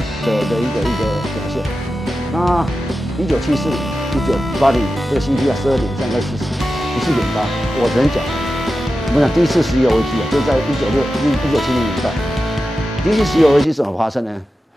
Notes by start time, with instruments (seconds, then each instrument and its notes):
0.00 picked electric bass D2, overdriven electric guitar D3 F#3 A3 D4
0.20 picked electric bass D2, overdriven electric guitar D3 F#3 A3, tenor saxophone D4
0.41 picked electric bass D2, overdriven electric guitar D3 F#3 A3, snare, open hi-hat
0.61 picked electric bass D2, overdriven electric guitar D3 F#3 A3 D4
0.73 snare
0.82 picked electric bass G1, overdriven electric guitar G2 D3 G3, tenor saxophone E4, kick, open hi-hat
1.03 picked electric bass G1, overdriven electric guitar G2 D3, kick
1.23 picked electric bass G1, overdriven electric guitar G2 D3 G3, tenor saxophone D4, snare, open hi-hat
1.44 picked electric bass G1, overdriven electric guitar G2 D3
1.64 picked electric bass E1, overdriven electric guitar E2 B2 E3 G3 B3, kick, open hi-hat
1.69 tenor saxophone B3
1.85 picked electric bass E1, overdriven electric guitar E2 B2 E3 G3
2.06 picked electric bass E1, overdriven electric guitar E2 B2 E3 G3 B3, snare, open hi-hat
2.27 picked electric bass E1, overdriven electric guitar E2 B2 E3 G3
2.47 picked electric bass E1, overdriven electric guitar E2 B2 E3 G3, kick, open hi-hat
2.67 picked electric bass E1, overdriven electric guitar E2 B2 E3 G3 B3, kick, snare
2.88 picked electric bass E1, overdriven electric guitar E2 B2 E3 G3, snare, open hi-hat
3.09 picked electric bass B1, overdriven electric guitar E2 B2 E3 G3
3.29 picked electric bass C2, overdriven electric guitar C3 E3 G3 C4, kick, open hi-hat
3.50 picked electric bass C2, overdriven electric guitar C3 E3 G3, tenor saxophone D4
3.71 picked electric bass C2, overdriven electric guitar C3 E3 G3, snare, open hi-hat
3.92 picked electric bass C2, overdriven electric guitar C3 E3 G3 C4
4.12 picked electric bass C2, overdriven electric guitar C3 E3 G3, kick, open hi-hat
4.16 tenor saxophone E4
4.33 picked electric bass C2, overdriven electric guitar C3 E3 G3, kick
4.54 picked electric bass F#1, overdriven electric guitar C3 E3 G3 C4, tenor saxophone D4, snare, open hi-hat
4.74 picked electric bass G1, overdriven electric guitar G2 D3 G3, kick
4.95 picked electric bass G1, overdriven electric guitar G2 D3, tenor saxophone B3, open hi-hat
5.16 picked electric bass G1, overdriven electric guitar G2 D3, tenor saxophone B3, kick
5.37 picked electric bass G1, overdriven electric guitar G2 D3 G3, snare, open hi-hat
5.58 picked electric bass G1, overdriven electric guitar G2 D3
5.69 snare
5.78 picked electric bass G1, overdriven electric guitar G2 D3, kick, snare
5.98 picked electric bass G1, overdriven electric guitar G2 D3 G3, snare
6.09 snare
6.19 picked electric bass G1, overdriven electric guitar G2 D3, snare
6.40 picked electric bass G1, overdriven electric guitar G2 D3, snare
6.51 snare
6.59 picked electric bass D2, overdriven electric guitar D3 A3 D4 F#4, tenor saxophone F#4, kick, crash
6.80 picked electric bass D2, overdriven electric guitar A3 D4 F#4, crash
7.00 picked electric bass D2, overdriven electric guitar D3 A3 D4 F#4, tenor saxophone E4, snare, crash
7.21 picked electric bass A1, overdriven electric guitar A2 E3 A3 C4 E4, kick, crash
7.42 picked electric bass A1, overdriven electric guitar E3 A3 C4 E4, tenor saxophone C4, crash
7.63 overdriven electric guitar A2 E3 A3 C4 E4, kick, crash
7.83 picked electric bass A1, overdriven electric guitar E3 A3 C4 E4, snare, crash
8.05 picked electric bass E1, overdriven electric guitar E2 B2 E3 G3 B3 E4, tenor saxophone D4, kick, crash
8.24 picked electric bass E1, overdriven electric guitar E2 B2 E3 G3 B3 E4, crash
8.29 tenor saxophone E4
8.45 picked electric bass E1, overdriven electric guitar E3 G3 B3 E4, crash
8.65 picked electric bass E1, overdriven electric guitar E2 B2 E3 G3 B3 E4, snare, crash
8.70 tenor saxophone B3
8.87 picked electric bass E1, overdriven electric guitar E3 G3 B3 E4, tenor saxophone A3, kick, crash
9.08 picked electric bass A1, overdriven electric guitar A2 E3 A3 C#4 E4, kick, crash
9.28 overdriven electric guitar A2 E3 A3 C#4 E4, kick, crash
9.49 picked electric bass A1, overdriven electric guitar E3 A3 C#4, snare, crash
9.53 overdriven electric guitar E4
9.69 overdriven electric guitar C#4 E4, kick, crash
9.74 overdriven electric guitar A3
9.89 picked electric bass D2, overdriven electric guitar D3 A3 D4, tenor saxophone F#4, kick, crash
9.94 overdriven electric guitar F#4
10.11 picked electric bass D2, overdriven electric guitar A3 D4 F#4, crash
10.31 picked electric bass G#1, overdriven electric guitar D3 A3 D4, tenor saxophone E4, snare, crash
10.35 overdriven electric guitar F#4
10.52 picked electric bass A1, overdriven electric guitar A2 E3 A3 C4 E4, tenor saxophone D4, kick, crash
10.72 picked electric bass A1, overdriven electric guitar E3 A3 C4 E4, tenor saxophone C4, crash
10.93 overdriven electric guitar A2 E3 A3 C4 E4, kick, crash
11.13 picked electric bass D2, overdriven electric guitar E3 A3 C4 E4, snare, crash
11.33 picked electric bass E1, overdriven electric guitar E2 B2 E3 G3 B3 E4, tenor saxophone D4, kick, crash
11.54 picked electric bass E1, overdriven electric guitar E2 B2 E3 G3 B3 E4, crash
11.58 tenor saxophone E4
11.74 picked electric bass E1, overdriven electric guitar E3 G3 B3 E4, crash
11.95 picked electric bass E1, overdriven electric guitar E2 B2 E3 G3 B3 E4, snare, crash
11.99 tenor saxophone B3
12.16 picked electric bass E1, overdriven electric guitar E3 G3 B3 E4, tenor saxophone A3, kick, crash
12.36 picked electric bass A1, overdriven electric guitar A2 E3 A3 C#4 E4, kick, crash
12.57 overdriven electric guitar A2 E3 A3 C#4 E4, kick, crash
12.77 picked electric bass A1, overdriven electric guitar E3 A3 C#4 E4, kick
12.98 overdriven electric guitar A3 C#4 E4, kick
13.10 snare
13.19 picked electric bass D2, overdriven electric guitar D3 F#3 A3 D4 F#4, tenor saxophone F#4, kick, crash
13.39 picked electric bass D2, overdriven electric guitar D3 F#3 A3 D4 F#4, crash
13.59 picked electric bass D2, overdriven electric guitar D3 F#3 A3 D4, tenor saxophone E4, snare, crash